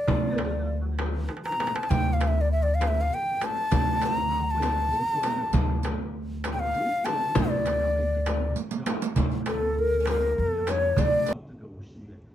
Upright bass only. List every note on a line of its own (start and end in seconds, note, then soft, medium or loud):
0.08 1.26 D2 medium
1.90 3.08 D2 medium
3.72 4.90 D2 medium
5.53 6.71 D2 medium
7.36 8.53 D2 medium
9.17 10.34 D2 medium
10.38 10.94 F2 medium
10.97 11.33 D2 medium